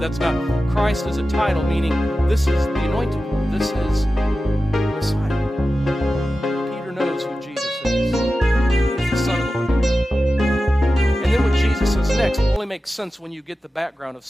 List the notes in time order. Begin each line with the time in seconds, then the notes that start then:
Already playing: A#1 C#3 F3 A#3 C#4 F4
0.20 C#4 F4 A#4 D#5
0.49 A#1
0.77 G#3 C#4 F4 G#4 C5
1.05 C#2
1.33 C#4 F4 G#4 C5
1.48 C#2
1.62 C#2
1.90 C#4 F4 G#4 C5
2.19 C#2
2.47 C#4 F4 G#4 C5
2.75 G#1 D#3 D#4 G4 G#4 C5 G5
3.32 G#1
3.60 D#4 G4 G#4 C5
3.74 G#1
3.88 G#1
4.17 D#4 G4 G#4 C5
4.45 G#1
4.73 D#4 G4 G#4 A#4
5.02 G#1
5.30 C#3 F3 G#3 C#4 F4 G#4 C5
5.58 C#2
5.86 C#4 F4 G#4 C5
6.01 C#2
6.15 C#2
6.43 C#4 F4 G#4 C5
7.00 C#4 F4 G#4 C5
7.56 C#5
7.85 A#1 C5
8.13 A#3 C4 C#4 F4 A#4
8.41 A#1 G#4
8.55 A#3 C4 C#4 F4 A#4
8.70 G4
8.98 A#1 F4
9.12 A#1 A#3 C4 C#4 F4 C5
9.26 F4
9.54 A#2
9.68 A#1 A#3 C4 C#4 F4 A#4
9.83 C5
10.11 C#2
10.39 G#3 C4 C#4 F4 G#4
10.68 C#2
10.82 G#3 C4 C#4 F4 A#4
10.96 G4
11.24 C#2 F4
11.38 C#2 G#3 C4 C#4 F4 G#4
11.53 F4
11.81 G#1 G#3 C4 D#4 G4 G#4
11.95 G#1
12.09 C5
12.37 G#1 A#4